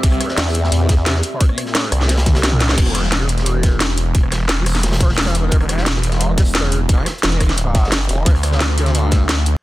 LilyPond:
<<
  \new Staff \with { instrumentName = "Analog synth pad" } { \time 4/4 \key c \lydian \tempo 4 = 175 <c' g' d'' e''>1~ | <c' g' d'' e''>1 | r1 | r1 |
r1 | r1 | r1 | }
  \new Staff \with { instrumentName = "Wobble bass" } { \clef bass \time 4/4 \key c \lydian r4 e,4 e,4. r8 | r4. c,2~ c,8 | r1 | r1 |
r1 | r2 r8 fis,,4 e,,8 | r1 | }
  \new Staff \with { instrumentName = "Detuned saw bass" } { \clef bass \time 4/4 \key c \lydian c,8 r2. r8 | r1 | e,,1 | e,,8 e,,2.~ e,,8 |
e,,1 | e,,8 r8 e,,4. r4. | d,1 | }
  \new DrumStaff \with { instrumentName = "Drums" } \drummode { \time 4/4 <hh bd>16 <hh ss>16 <hh ss>16 sn16 <hh sn>16 sn16 hh16 sn16 hh8 <hh bd sn>8 <hh sn>16 sn16 hh8 | <hh bd>16 ss16 <hh ss>16 sn16 <hh sn>16 sn16 <hh ss>16 sn16 <hh sn>16 <hh sn>16 <hh bd sn tommh>16 <hh sn>16 <hh sn>16 toml16 <hh sn>16 sn16 | <cymc hh bd>16 <hh ss>16 <hh ss>16 sn16 <hh sn>16 sn16 hh16 <hh sn>16 hh8 <hh bd sn>8 <hh sn>16 sn16 hh8 | <hh bd>16 ss16 <hh ss sn>8 <hh sn>8 <hh ss>16 <hh sn>16 <hh sn>16 <hh sn>16 <hh bd sn>16 sn16 <hh sn>32 <hh sn>32 <hh sn>16 hh8 |
<hh bd>16 <hh ss>16 <hh ss>16 sn16 <hh sn>16 sn16 hh16 <hh sn>16 hh8 <hh bd sn>8 <hh sn>16 sn16 hh8 | <hh bd>16 ss16 <hh ss sn>8 <hh sn>16 hh16 <hh bd ss>16 <hh sn>16 hh8 <hh bd sn>16 sn16 <hh sn>8 hh8 | <hh bd>16 <hh ss>16 <hh ss>16 sn16 <hh sn>16 sn16 hh16 <hh sn>16 hh8 <hh bd sn>8 <hh sn>16 sn16 hh8 | }
>>